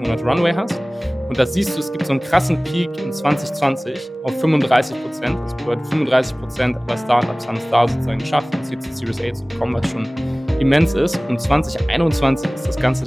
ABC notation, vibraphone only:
X:1
M:4/4
L:1/16
Q:"Swing 16ths" 1/4=92
K:Eblyd
V:1 name="Vibraphone"
B3 c d2 c2 B2 B2 c2 z2 | B3 c d2 c2 B2 c3 z3 | z16 | z16 |
B3 c d2 c2 B2 B2 c2 z2 |]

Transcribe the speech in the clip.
Monate Runway hast. Und da siehst du, es gibt so einen krassen Peak in 2020 auf 35 Prozent. Das bedeutet, 35 Prozent aller Startups haben es da sozusagen geschafft, von Seed zu Series A zu kommen, was schon immens ist. Und 2021 ist das Ganze